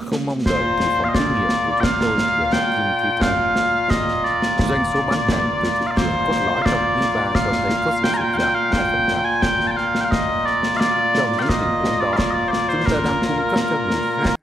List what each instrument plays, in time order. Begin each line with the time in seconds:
0.12 snare
0.29 snare
0.46 bagpipes A#2 A#3 F4 C5, concert bass drum, snare
0.80 snare
1.04 bagpipes F5
1.09 bagpipes D#5
1.15 bagpipes D5, concert bass drum, snare
1.49 snare
1.80 bagpipes F5 G5, concert bass drum, snare
2.01 snare
2.18 snare
2.53 bagpipes G5, snare
3.21 bagpipes F5, concert bass drum, snare
3.56 snare
3.90 bagpipes D#5, concert bass drum, snare
4.08 snare
4.24 bagpipes D5, snare
4.42 snare
4.59 concert bass drum, snare
4.94 snare
5.11 snare
5.29 concert bass drum, snare
5.63 snare
5.81 snare
5.87 bagpipes F5
5.91 bagpipes D5
5.97 bagpipes C5, concert bass drum, snare
6.32 snare
6.62 bagpipes D5 F5
6.66 concert bass drum, snare
7.01 snare
7.35 bagpipes F5, concert bass drum, snare
7.52 snare
7.69 snare
8.04 bagpipes G5, snare
8.14 bagpipes G#5 A#5
8.21 bagpipes G5
8.34 bagpipes F5 G5
8.39 snare
8.55 bagpipes F5
8.73 bagpipes G5, concert bass drum, snare
9.08 snare
9.24 bagpipes G#5
9.42 bagpipes G5, concert bass drum, snare
9.60 snare
9.67 bagpipes G5 A5
9.77 bagpipes F5, snare
9.95 snare
10.01 bagpipes F5 G5
10.11 bagpipes D#5, concert bass drum, snare
10.46 bagpipes D5, snare
10.63 snare
10.77 bagpipes D5 F5, snare
11.15 snare
11.32 snare
11.39 bagpipes F5 G5
11.49 bagpipes D#5, concert bass drum, snare
11.84 snare
12.00 bagpipes D5
12.13 bagpipes D5 F5
12.18 concert bass drum, snare
12.30 bagpipes D5 D#5
12.48 bagpipes C5 D5
12.53 snare
12.69 bagpipes C5
12.86 bagpipes A#4, concert bass drum, snare
13.04 snare
13.22 snare
13.56 snare
13.90 snare
14.25 concert bass drum, snare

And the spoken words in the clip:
không mong đợi từ phòng thí nghiệm của chúng tôi về hợp kim titan. Doanh số bán hàng từ thị trường cốt lõi trong quý 3 cho thấy có sự sụt giảm 2%. Trong những tình huống đó, chúng ta đang cung cấp cho người khác